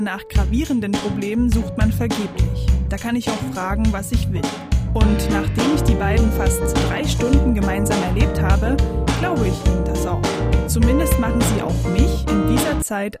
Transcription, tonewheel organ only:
5.01 5.08 D3 medium
5.01 5.42 G3 medium
5.01 5.43 A#3 medium
5.01 5.43 D4 loud
5.07 5.45 D#3 medium
5.58 6.00 D#3 medium
5.58 6.00 G3 medium
5.58 6.00 A#3 medium
5.58 5.66 C#4 medium
5.66 6.04 D4 medium
6.16 6.47 D#3 medium
6.16 6.47 G3 medium
6.16 6.48 A#3 medium
6.16 6.48 C4 medium
6.61 7.01 D#3 medium
6.61 7.02 G3 medium
6.61 7.02 A#3 medium
6.61 7.02 D4 medium
7.19 7.50 D#3 loud
7.19 7.50 G3 medium
7.19 7.50 A#3 medium
7.19 7.50 D4 loud
7.62 8.04 D#3 loud
7.62 8.04 G3 medium
7.62 8.04 A#3 medium
7.62 8.04 D4 medium
8.20 8.51 D#3 medium
8.20 8.51 G3 medium
8.20 8.51 A#3 medium
8.20 8.52 D4 loud
8.20 8.48 D#5 medium
8.50 8.77 C5 medium
8.65 9.05 D#3 medium
8.65 9.05 G3 medium
8.65 9.05 A#3 medium
8.65 9.05 F4 loud
8.79 9.06 A4 medium
9.08 9.35 A#4 medium
9.23 9.54 D#3 loud
9.23 9.54 G3 medium
9.23 9.54 A#3 loud
9.23 9.54 D4 loud
9.37 9.64 G4 medium
9.66 10.07 D#3 loud
9.66 10.07 G3 medium
9.66 10.08 A#3 medium
9.66 10.08 D4 loud
10.24 10.66 D#3 medium
10.24 10.66 G3 medium
10.24 10.66 A#3 medium
10.24 10.66 D4 medium
10.82 11.13 D#3 medium
10.82 11.13 G3 medium
10.82 11.13 A#3 medium
10.82 11.13 D4 medium
11.26 11.67 D#3 medium
11.26 11.67 G3 medium
11.26 11.67 A#3 medium
11.26 11.67 D4 medium
11.84 12.15 D#3 loud
11.84 12.15 G3 medium
11.84 12.15 A#3 medium
11.84 12.16 F4 loud
12.27 12.69 D#3 medium
12.27 12.69 G3 medium
12.27 12.69 A#3 medium
12.27 12.69 F4 medium

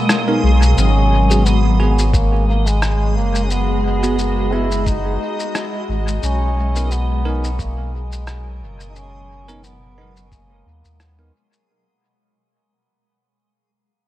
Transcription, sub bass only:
0.43 0.74 B1 medium
0.77 3.17 G#1 loud
3.16 5.17 F#1 loud
5.89 6.19 G#1 medium
6.23 8.63 B1 loud
8.62 10.63 F#1 medium
10.66 10.83 D#2 loud
10.85 11.31 D#2 loud

